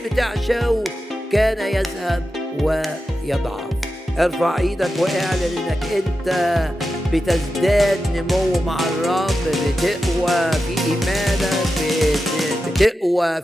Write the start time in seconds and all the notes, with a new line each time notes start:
0.11 C4 F4 G#4, kick
0.36 C4 F4 G#4, kick
0.61 C4 F4 G#4, kick
0.85 C4 F4 G#4, finger snap
1.10 C4 E4 G4
1.35 kick
1.60 C4 E4 A#4
1.73 kick
1.85 C4 E4 G4, finger snap
2.09 C4 E4 G4, kick
2.34 C4 E4 G4
2.59 C4 E4 G4, kick
2.84 C4 E4 G4, finger snap
3.09 C4 E4 A#4, kick
3.33 C4 E4 A#4, kick
3.58 C4 E4 G4
3.71 kick
3.83 C4 E4 G4, finger snap
4.08 C4 E4 G4, kick
4.33 C4 E4 G4
4.57 C4 E4 G4, kick
4.82 C4 E4 G4, snare
4.95 snare
5.07 C4 E4 G4, snare
5.20 snare
5.32 F2 C3 F3 G#3 C4 F4 G#4, kick, snare, crash
5.45 G#3
5.56 C4 F4 G#4
5.70 F4, kick
5.81 C4 F4 G#4 F5, snare
6.06 C4 F4 G#4, kick
6.19 C4
6.31 C4 F4 G#4, snare
6.56 F3 C4 F4 G#4, kick
6.69 G#3
6.80 C4 F4 G#4, snare
6.94 F4
7.05 C4 F4 G#4, kick
7.30 F3 C4 F4 G#4, kick, snare, closed hi-hat
7.43 G#3
7.55 C4 F4 G#4, closed hi-hat
7.68 F4, kick
7.80 C4 F4 G#4 F5, snare, closed hi-hat
8.04 C4 F4 G4, kick, closed hi-hat
8.18 C4
8.29 C4 F4 G#4, kick, snare, closed hi-hat
8.54 F3 C4 F4 G#4, kick, closed hi-hat
8.67 G#3
8.79 C4 F4 G#4, snare, closed hi-hat
8.92 F4
9.04 C4 F4 A#4, closed hi-hat
9.17 closed hi-hat
9.28 A#2 A#3 C4 F4 A#4, kick, snare, closed hi-hat
9.42 F3
9.53 C4 F4 A#4, snare, closed hi-hat
9.66 C4, kick
9.78 C4 F4 A#4, snare, closed hi-hat, tambourine
10.03 C4 F4 A#4, kick, snare, closed hi-hat
10.16 A#3
10.28 C4 F4 A#4, snare, closed hi-hat
10.52 A#2 C4 F4 A#4, kick, snare, closed hi-hat
10.66 F3
10.77 A#3 C4 F4 A#4, snare, closed hi-hat, tambourine
10.91 C4
11.02 C4 F4 A#4, kick, snare, open hi-hat
11.15 snare, closed hi-hat
11.27 A#2 C4 F4 A#4, kick, snare, closed hi-hat
11.40 F3, snare
11.52 C4 F4 C5, snare, closed hi-hat
11.65 C4, kick, snare
11.76 C4 F4 A#4, snare, closed hi-hat, tambourine
11.90 snare
12.01 C4 F4 A#4, kick, snare, closed hi-hat
12.14 A#3, snare
12.26 C4 F4 C5, snare, closed hi-hat
12.39 snare
12.51 A#2 C4 F4 A#4, closed hi-hat
12.64 F3, closed hi-hat
12.76 kick, snare